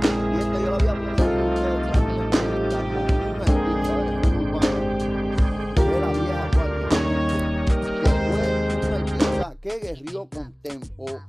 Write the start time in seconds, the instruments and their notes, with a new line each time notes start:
Already playing: fingered electric bass A#1, grand piano C3 G#3 C4 E4 G4 A#4, tonewheel organ G#3 C4 E4 A#4
0.02 grand piano G#3 C4 E4 A#4 G5, snare, clap, closed hi-hat
0.07 horn section E4 G#4
0.41 closed hi-hat
0.79 kick, closed hi-hat
0.84 horn section G4
1.18 fingered electric bass C2, grand piano C3 G3 C4 D#4 F4 G#4, tonewheel organ F3 A3 D#4 G4, horn section A3 F4, kick, closed hi-hat
1.26 grand piano A4
1.56 closed hi-hat
1.94 fingered electric bass A1, horn section A4, kick, closed hi-hat
2.32 grand piano G3 C4 D#4 F4 A4, horn section D#4 G4, snare, clap, closed hi-hat
2.70 closed hi-hat
3.09 kick, closed hi-hat
3.46 fingered electric bass A#1, grand piano A#2 G#3 C4 D4 A4 G5, tonewheel organ D3 G#3 C4 F#4, horn section C4 D4 G#4, kick, closed hi-hat
3.53 grand piano A#4, tonewheel organ G5
3.85 closed hi-hat
4.23 fingered electric bass G#1, kick, closed hi-hat
4.62 grand piano G#3 C4 D4 G4 C5, horn section C4 D4 G4, snare, clap, closed hi-hat
5.00 closed hi-hat
5.38 horn section G#4, kick, closed hi-hat
5.76 fingered electric bass D#2, grand piano D3 G3 D4 F4 G4 A#4, tonewheel organ D3 G3 D4 F4, horn section D4 G4, kick, closed hi-hat
5.80 horn section A#3
6.14 closed hi-hat
6.53 fingered electric bass D2, horn section A#4, kick, closed hi-hat
6.90 fingered electric bass D#2, grand piano D#3 G3 A#3 C#4 D#4 A#4, tonewheel organ G3 C#4 D#4 A#4, horn section G4 A#4 C#5, snare, clap, closed hi-hat
7.29 closed hi-hat
7.67 horn section A#4, kick, closed hi-hat
8.04 fingered electric bass D#2, grand piano C3 G#3 C4 D#4 A4 G5, tonewheel organ G#3 B3 A#4 G5, horn section G4 G#4 C5, kick, closed hi-hat
8.12 tonewheel organ C4, grand piano A#4
8.44 closed hi-hat
8.82 fingered electric bass D2, closed hi-hat
9.19 grand piano G#3 C4 D#4 G4 A#4, horn section A#3 C4 G4, snare, clap, closed hi-hat
9.27 grand piano C5